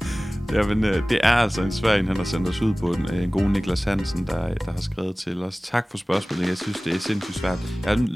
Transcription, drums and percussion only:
0.01 kick loud
0.01 shaker medium
0.32 shaker soft
0.49 kick medium
0.49 cross-stick loud
0.49 shaker medium
0.62 shaker medium
0.93 kick medium
0.93 shaker soft
1.10 cross-stick medium
1.10 shaker medium
1.24 kick medium
1.24 shaker medium
1.54 shaker medium
1.71 shaker medium
1.85 cross-stick medium
1.85 shaker medium
2.16 cross-stick medium
2.16 shaker soft
2.33 shaker medium
2.46 kick loud
2.46 shaker medium
2.77 shaker soft
2.94 kick medium
2.94 cross-stick loud
2.94 shaker medium
3.07 shaker medium
3.38 kick medium
3.38 shaker soft
3.55 cross-stick loud
3.55 shaker medium
3.69 kick medium
3.69 shaker medium
3.99 kick medium
3.99 cross-stick medium
3.99 shaker medium
4.16 shaker medium
4.30 cross-stick medium
4.30 shaker medium
4.60 cross-stick medium
4.60 shaker soft
4.78 shaker medium
6.14 snare medium
6.31 snare medium
6.44 snare medium
6.61 snare medium
6.75 snare medium
6.92 snare medium
7.06 snare loud
7.22 snare medium
7.36 kick loud
7.36 crash loud
7.36 shaker medium
7.67 shaker medium
7.83 kick medium
7.83 cross-stick loud
7.83 shaker medium
7.97 shaker medium

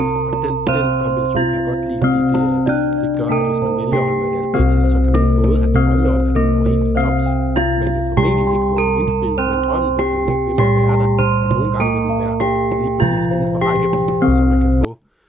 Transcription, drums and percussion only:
0.15 kendang slap soft
0.33 kendang high medium
0.50 kendang slap soft
0.67 kendang high medium
1.35 kendang low medium
1.86 kendang slap soft
2.02 kendang high soft
2.02 kendang low medium
2.19 kendang slap soft
2.35 kendang high medium
2.67 kendang slap soft
2.67 kendang high medium
2.67 kendang low medium
2.98 kendang slap soft
3.14 kendang slap soft
3.46 kendang slap soft
3.62 kendang low soft
3.92 kendang slap soft
3.92 kendang low medium
4.09 kendang slap soft
4.69 kendang slap soft
5.15 kendang high medium
5.29 kendang slap soft
5.44 kendang high medium
5.44 kendang low soft
5.74 kendang low medium
6.20 kendang slap soft
6.35 kendang low medium
6.66 kendang high medium
6.66 kendang low medium
6.81 kendang slap soft
7.11 kendang slap soft
7.57 kendang high medium
7.72 kendang slap soft
7.87 kendang high soft
8.17 kendang low medium
8.63 kendang slap soft
9.08 kendang low medium
9.23 kendang slap soft
9.99 kendang high medium
10.13 kendang slap soft
10.28 kendang high medium
10.28 kendang low medium
10.58 kendang low loud
11.04 kendang slap soft
11.20 kendang low medium
11.51 kendang high medium
11.51 kendang low medium
11.65 kendang slap soft
12.26 kendang slap soft
12.41 kendang high medium
12.56 kendang slap soft
12.72 kendang high medium
12.87 kendang slap soft
13.02 kendang low medium
13.17 kendang slap soft
13.47 kendang slap soft
13.62 kendang low soft
13.78 kendang low soft
13.93 kendang high medium
14.08 kendang high medium
14.39 kendang slap soft

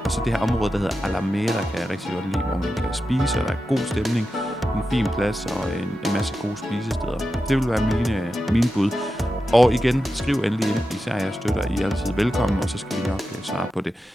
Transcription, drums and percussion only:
0.05 kick loud
0.48 kick medium
0.91 snare loud
1.06 kick medium
1.48 snare loud
1.62 kick loud
1.77 snare medium
2.34 kick loud
2.77 kick medium
3.34 kick medium
3.48 kick medium
3.77 snare medium
3.91 kick loud
4.05 cross-stick medium
4.05 snare loud
4.62 kick loud
5.05 kick medium
5.48 snare loud
5.63 kick medium
6.05 snare loud
6.20 kick loud
6.34 snare medium
6.91 kick loud
6.91 closed hi-hat medium
7.19 closed hi-hat medium
7.34 kick medium
7.48 closed hi-hat medium
7.62 closed hi-hat medium
7.77 closed hi-hat medium
7.91 kick medium
8.05 kick medium
8.05 closed hi-hat medium
8.34 closed hi-hat medium
8.48 kick loud
8.62 snare loud
8.62 closed hi-hat medium
8.91 closed hi-hat medium
9.19 kick loud
9.19 closed hi-hat medium
9.48 closed hi-hat medium
9.63 kick medium
9.77 closed hi-hat medium
9.91 closed hi-hat medium
10.05 snare loud
10.05 closed hi-hat medium
10.20 kick medium
10.34 closed hi-hat medium
10.62 snare loud
10.62 closed hi-hat medium
10.77 kick medium
10.91 snare medium
10.91 closed hi-hat medium
11.20 closed hi-hat medium
11.48 kick loud
11.48 closed hi-hat medium
11.62 closed hi-hat soft
11.77 closed hi-hat medium
11.91 kick medium
12.06 closed hi-hat medium
12.20 closed hi-hat medium
12.34 closed hi-hat medium
12.48 kick medium
12.62 kick medium
12.62 closed hi-hat medium
12.91 snare medium
12.91 closed hi-hat medium
13.05 kick medium
13.19 cross-stick medium
13.19 snare loud
13.19 closed hi-hat medium
13.34 closed hi-hat soft
13.48 closed hi-hat medium

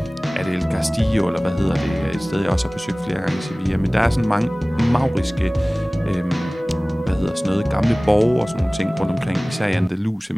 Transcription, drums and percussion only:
0.06 closed hi-hat soft
0.06 high conga soft
0.23 snare loud
0.23 closed hi-hat medium
0.23 high conga soft
0.44 closed hi-hat soft
0.61 closed hi-hat medium
0.61 high conga medium
0.81 closed hi-hat soft
0.81 high conga soft
0.99 kick loud
0.99 closed hi-hat medium
0.99 high conga soft
1.19 closed hi-hat soft
1.37 closed hi-hat medium
1.37 high conga medium
1.57 closed hi-hat soft
1.57 high conga soft
1.75 snare loud
1.75 closed hi-hat medium
1.75 high conga soft
1.96 closed hi-hat soft
2.13 closed hi-hat medium
2.13 high conga medium
2.33 closed hi-hat soft
2.33 high conga soft
2.51 kick loud
2.51 closed hi-hat medium
2.51 high conga soft
2.72 closed hi-hat soft
2.90 closed hi-hat medium
2.90 high conga medium
3.10 closed hi-hat soft
3.10 high conga soft
3.28 snare loud
3.28 closed hi-hat medium
3.28 high conga soft
3.48 closed hi-hat soft
3.66 closed hi-hat medium
3.66 high conga medium
3.86 closed hi-hat soft
3.86 high conga soft
4.03 kick loud
4.03 closed hi-hat medium
4.03 high conga soft
4.24 closed hi-hat soft
4.41 closed hi-hat medium
4.41 high conga medium
4.61 closed hi-hat soft
4.61 high conga soft
4.79 snare loud
4.79 closed hi-hat medium
4.99 closed hi-hat soft
5.17 kick medium
5.17 closed hi-hat medium
5.17 high conga medium
5.37 kick loud
5.37 closed hi-hat soft
5.37 high conga soft
5.55 kick loud
5.55 closed hi-hat medium
5.55 high conga soft
5.76 closed hi-hat soft
5.93 closed hi-hat medium
5.93 high conga medium
6.14 closed hi-hat soft
6.14 high conga soft
6.31 snare loud
6.31 closed hi-hat medium
6.31 high conga soft
6.51 closed hi-hat soft
6.69 closed hi-hat medium
6.69 high conga medium
6.90 closed hi-hat soft
6.90 high conga soft
7.07 kick loud
7.07 closed hi-hat medium
7.07 high conga soft
7.27 closed hi-hat soft
7.45 closed hi-hat loud
7.45 high conga medium
7.65 closed hi-hat soft
7.65 high conga soft
7.83 snare loud
7.83 closed hi-hat medium
7.83 high conga soft
8.04 closed hi-hat soft
8.21 closed hi-hat medium
8.21 high conga medium
8.41 closed hi-hat soft
8.41 high conga soft
8.59 kick loud
8.59 closed hi-hat medium
8.59 high tom medium
8.59 high conga soft
8.79 closed hi-hat soft
8.79 high tom medium
8.97 closed hi-hat medium
8.97 high tom medium
8.97 high conga medium
9.17 closed hi-hat soft
9.17 mid tom medium
9.17 high conga soft
9.35 snare loud
9.35 closed hi-hat medium
9.35 mid tom medium
9.35 high conga soft
9.55 closed hi-hat soft
9.73 closed hi-hat loud
9.73 mid tom loud
9.73 high conga medium

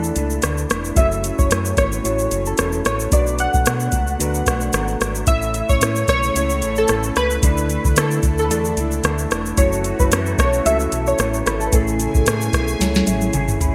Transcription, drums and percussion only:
0.04 shaker medium
0.16 closed hi-hat medium
0.16 shaker medium
0.30 shaker soft
0.42 cross-stick medium
0.42 closed hi-hat medium
0.42 shaker medium
0.58 shaker soft
0.70 cross-stick medium
0.70 closed hi-hat soft
0.70 shaker medium
0.85 shaker soft
0.96 kick loud
0.96 closed hi-hat medium
0.96 shaker medium
1.12 shaker soft
1.24 closed hi-hat medium
1.24 shaker soft
1.39 kick medium
1.39 shaker soft
1.51 cross-stick medium
1.51 closed hi-hat medium
1.51 shaker medium
1.65 shaker medium
1.77 kick medium
1.77 cross-stick medium
1.77 closed hi-hat medium
1.77 shaker medium
1.92 shaker medium
2.05 closed hi-hat medium
2.05 shaker medium
2.19 shaker medium
2.31 closed hi-hat medium
2.31 shaker medium
2.46 shaker soft
2.58 cross-stick medium
2.58 closed hi-hat medium
2.58 shaker medium
2.72 shaker soft
2.85 cross-stick medium
2.85 closed hi-hat soft
2.85 shaker soft
3.00 shaker medium
3.12 kick loud
3.12 closed hi-hat medium
3.12 shaker medium
3.27 shaker soft
3.39 closed hi-hat medium
3.39 shaker soft
3.54 kick medium
3.54 shaker soft
3.66 cross-stick loud
3.66 closed hi-hat medium
3.66 shaker medium
3.80 shaker medium
3.92 kick medium
3.92 closed hi-hat medium
3.92 shaker medium
4.07 shaker soft
4.20 closed hi-hat medium
4.20 shaker medium
4.34 shaker medium
4.46 kick medium
4.46 cross-stick medium
4.46 closed hi-hat medium
4.46 shaker medium
4.61 shaker soft
4.73 cross-stick medium
4.73 closed hi-hat medium
4.73 shaker medium
4.88 shaker soft
5.01 cross-stick medium
5.01 closed hi-hat soft
5.01 shaker soft
5.15 shaker medium
5.27 kick loud
5.27 closed hi-hat medium
5.27 shaker medium
5.42 shaker soft
5.54 closed hi-hat soft
5.54 shaker medium
5.69 kick medium
5.69 shaker medium
5.81 cross-stick loud
5.81 closed hi-hat medium
5.81 shaker medium
5.96 shaker medium
6.08 kick medium
6.08 cross-stick medium
6.08 closed hi-hat medium
6.08 shaker medium
6.23 shaker medium
6.36 closed hi-hat medium
6.36 shaker medium
6.50 shaker soft
6.62 closed hi-hat medium
6.62 shaker medium
6.76 shaker soft
6.88 cross-stick medium
6.88 closed hi-hat medium
6.88 shaker medium
7.03 shaker soft
7.16 cross-stick medium
7.16 closed hi-hat soft
7.16 shaker medium
7.30 shaker soft
7.43 kick loud
7.43 closed hi-hat medium
7.43 shaker medium
7.58 shaker soft
7.70 closed hi-hat soft
7.70 shaker medium
7.85 kick loud
7.85 shaker medium
7.96 cross-stick loud
7.96 closed hi-hat medium
7.96 shaker medium
8.11 shaker medium
8.23 kick medium
8.23 closed hi-hat soft
8.23 shaker medium
8.38 shaker medium
8.51 closed hi-hat medium
8.51 shaker medium
8.65 shaker soft
8.77 closed hi-hat medium
8.77 shaker medium
8.91 shaker soft
9.04 cross-stick medium
9.04 closed hi-hat medium
9.04 shaker medium
9.18 shaker soft
9.31 cross-stick medium
9.31 closed hi-hat soft
9.31 shaker soft
9.46 shaker medium
9.57 kick loud
9.57 closed hi-hat medium
9.57 shaker medium
9.73 shaker soft
9.84 closed hi-hat soft
9.84 shaker medium
10.00 kick medium
10.00 shaker medium
10.12 cross-stick loud
10.12 closed hi-hat medium
10.12 shaker medium
10.26 shaker medium
10.38 kick loud
10.38 cross-stick loud
10.38 closed hi-hat soft
10.38 shaker medium
10.53 shaker medium
10.66 closed hi-hat medium
10.66 shaker medium
10.80 shaker soft
10.92 closed hi-hat medium
10.92 shaker medium
11.07 shaker soft
11.19 cross-stick medium
11.19 closed hi-hat medium
11.19 shaker medium
11.34 shaker soft
11.46 cross-stick medium
11.46 closed hi-hat soft
11.46 shaker soft
11.61 shaker medium
11.73 kick loud
11.73 closed hi-hat medium
11.73 shaker medium
11.88 shaker soft
12.00 closed hi-hat medium
12.00 shaker medium
12.15 kick medium
12.15 shaker soft
12.26 cross-stick loud
12.26 closed hi-hat medium
12.26 shaker medium
12.41 shaker medium
12.53 kick loud
12.53 cross-stick medium
12.53 closed hi-hat medium
12.53 shaker medium
12.68 shaker medium
12.81 snare medium
12.81 closed hi-hat medium
12.81 shaker medium
12.95 snare medium
12.95 shaker medium
13.07 closed hi-hat medium
13.07 high tom medium
13.07 shaker medium
13.21 high tom medium
13.21 shaker soft
13.33 closed hi-hat medium
13.33 mid tom medium
13.33 shaker medium
13.48 mid tom medium
13.48 shaker soft
13.61 closed hi-hat soft
13.61 floor tom medium
13.61 shaker soft

